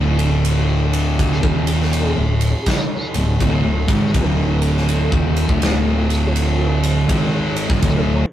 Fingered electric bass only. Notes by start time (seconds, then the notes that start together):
Already playing: D1
1.43 D#1
2.17 D1
3.15 D1
3.41 D1
3.64 D1
3.89 G#1
4.15 D1
5.12 D#1
5.49 D1
7.10 G#1
7.70 G1
7.84 D1